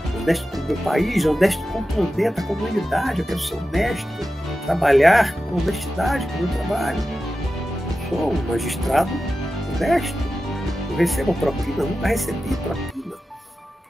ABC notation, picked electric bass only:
X:1
M:4/4
L:1/8
Q:1/4=130
K:Dmix
V:1 name="Picked electric bass" clef=bass
=F,,, C,, F,,,2 F,,, F,,, F,,, F,,, | D,, A,, D,,2 D,, D,, D,, D,, | D,, A,, D,,2 D,, D,, D,, D,, | D,, D,, D,, D,, C,, D,, D,, A,,, |
E,,, E,,, z E,,, E,,, D,, =F,,,2 | G,,, G,,, G,,, G,,, =F,,, G,,, G,,, D,, | G,,, G,,, G,,, G,,, G,,, =F,,, E,,,2 |]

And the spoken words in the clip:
honesto com o meu país, honesto com o planeta, com a humanidade. Eu quero ser honesto, trabalhar com honestidade com o meu trabalho. Sou um magistrado honesto. Não recebo propina, nunca recebi propina.